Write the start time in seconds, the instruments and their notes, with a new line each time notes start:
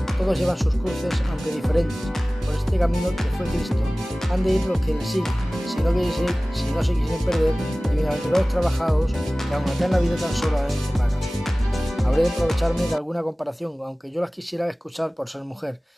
Already playing: electric grand piano G3 C4 D4 E4 B4
0.09 kick, clap, closed hi-hat, tambourine
0.21 closed hi-hat, tambourine, high conga
0.35 analog synth bass C2, open hi-hat, tambourine
0.49 closed hi-hat, tambourine
0.61 analog synth bass C2, kick, closed hi-hat, tambourine
0.74 closed hi-hat, tambourine, high conga
0.86 analog synth bass C2, electric grand piano G3 C4 D4 E4 B4, open hi-hat, tambourine
0.99 closed hi-hat, tambourine
1.12 kick, clap, closed hi-hat, tambourine, high conga
1.25 clap, closed hi-hat, tambourine, low conga
1.38 open hi-hat, tambourine, low conga
1.51 closed hi-hat, tambourine, high conga
1.63 analog synth bass G1, electric grand piano G3 B3 D4 F#4 B4, string section G3 B5, kick, closed hi-hat, tambourine
1.77 closed hi-hat, tambourine, low conga
1.89 open hi-hat, tambourine, high conga
2.03 analog synth bass G1, closed hi-hat, tambourine
2.16 kick, clap, closed hi-hat, tambourine
2.29 closed hi-hat, tambourine, high conga
2.42 analog synth bass G1, open hi-hat, tambourine
2.54 closed hi-hat, tambourine
2.67 kick, closed hi-hat, tambourine
2.81 closed hi-hat, tambourine, high conga
2.94 violin section A4, open hi-hat, tambourine
3.07 analog synth bass G1, violin section A4, closed hi-hat, tambourine
3.19 kick, clap, closed hi-hat, tambourine, high conga
3.32 analog synth bass G1, violin section G4, closed hi-hat, tambourine
3.45 analog synth bass D1, electric grand piano G3 B3 D4 F#4 B4, violin section G4, open hi-hat, tambourine, low conga
3.59 closed hi-hat, tambourine, high conga
3.70 analog synth bass A1, electric grand piano A3 C4 E4 G4 C5, kick, closed hi-hat, tambourine
3.84 violin section G4, closed hi-hat, tambourine, low conga
3.97 violin section G4, open hi-hat, tambourine, high conga
4.10 analog synth bass A1, closed hi-hat, tambourine
4.22 kick, clap, closed hi-hat, tambourine
4.37 closed hi-hat, tambourine, high conga
4.48 analog synth bass A1, open hi-hat, tambourine
4.62 closed hi-hat
4.75 analog synth bass A1, kick, closed hi-hat, tambourine
4.88 closed hi-hat, tambourine, high conga
5.00 analog synth bass A1, open hi-hat, tambourine
5.13 closed hi-hat, tambourine
5.26 kick, clap, closed hi-hat, tambourine, high conga
5.39 clap, closed hi-hat, tambourine, low conga
5.52 electric grand piano A3 C4 E4 G4 C5, open hi-hat, tambourine, low conga
5.65 closed hi-hat, tambourine, high conga
5.77 analog synth bass A1, electric grand piano A3 C4 E4 F4 C5, kick, closed hi-hat, tambourine
5.90 closed hi-hat, tambourine, low conga
6.03 open hi-hat, tambourine, high conga
6.17 analog synth bass A1, closed hi-hat, tambourine
6.29 kick, clap, closed hi-hat, tambourine
6.42 closed hi-hat, tambourine, high conga
6.56 analog synth bass A1, open hi-hat, tambourine
6.68 closed hi-hat, tambourine
6.81 kick, closed hi-hat, tambourine
6.95 closed hi-hat, tambourine, high conga
7.07 violin section A4, open hi-hat, tambourine
7.20 analog synth bass A1, violin section A4, closed hi-hat, tambourine
7.33 kick, clap, closed hi-hat, tambourine, high conga
7.46 analog synth bass A1, violin section G4, closed hi-hat, tambourine
7.58 analog synth bass C2, electric grand piano G3 C4 D4 E4 B4, open hi-hat, tambourine, low conga
7.72 closed hi-hat, tambourine, high conga
7.84 analog synth bass C2, electric grand piano G3 C4 D4 E4 B4, kick, closed hi-hat, tambourine
7.98 closed hi-hat, tambourine, low conga
8.11 violin section B4, open hi-hat, tambourine, high conga
8.24 analog synth bass C2, violin section B4, closed hi-hat, tambourine
8.36 kick, clap, closed hi-hat, tambourine
8.50 closed hi-hat, tambourine, high conga
8.62 analog synth bass C2, open hi-hat, tambourine
8.75 closed hi-hat, tambourine
8.88 analog synth bass C2, kick, closed hi-hat, tambourine
9.01 closed hi-hat, tambourine, high conga
9.13 analog synth bass E2, electric grand piano G3 C4 D4 E4 B4, open hi-hat, tambourine
9.27 analog synth bass C2, closed hi-hat, tambourine
9.40 clap, closed hi-hat, tambourine, high conga
9.53 clap, closed hi-hat, tambourine, low conga
9.66 snare, open hi-hat, tambourine, low conga
9.79 snare, closed hi-hat, tambourine, high conga
9.91 analog synth bass G1, electric grand piano G3 B3 D4 F#4 B4, string section D5 B5, kick, closed hi-hat, crash, tambourine, shaker
10.04 closed hi-hat, low conga, shaker
10.17 open hi-hat, tambourine, shaker
10.30 analog synth bass G1, closed hi-hat, tambourine, high conga, shaker
10.43 kick, clap, closed hi-hat, tambourine, shaker
10.57 closed hi-hat, shaker
10.69 analog synth bass G1, open hi-hat, tambourine, shaker
10.83 closed hi-hat, tambourine, shaker
10.95 kick, closed hi-hat, tambourine, high conga, shaker
11.08 closed hi-hat, tambourine, shaker
11.21 violin section A4, open hi-hat, tambourine, shaker
11.34 analog synth bass G1, violin section A4, closed hi-hat, tambourine, shaker
11.47 kick, clap, closed hi-hat, tambourine, shaker
11.59 analog synth bass G1, violin section G4, closed hi-hat, tambourine, high conga, shaker
11.72 analog synth bass D1, electric grand piano G3 B3 D4 F#4 B4, violin section G4, open hi-hat, tambourine, low conga, shaker
11.86 closed hi-hat, tambourine, shaker
11.98 analog synth bass A1, electric grand piano A3 C4 E4 G4 C5, kick, closed hi-hat, tambourine, shaker
12.12 violin section G4, closed hi-hat, shaker
12.24 violin section G4, open hi-hat, tambourine, shaker
12.37 analog synth bass A1, closed hi-hat, tambourine, high conga, shaker
12.50 kick, clap, closed hi-hat, tambourine, shaker
12.63 closed hi-hat, shaker
12.76 analog synth bass A1, open hi-hat, tambourine, shaker
12.89 closed hi-hat, tambourine, shaker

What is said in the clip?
todos llevan sus cruces, aunque diferentes. Por este camino que fue Cristo, han de ir los que le siguen, si no, si no se quisieren perder, y bienaventurados trabajados, que aun acá en la vida tan sobradamente pagan. Habré de aprovecharme de alguna comparación, aunque yo las quisiera escuchar por ser mujer,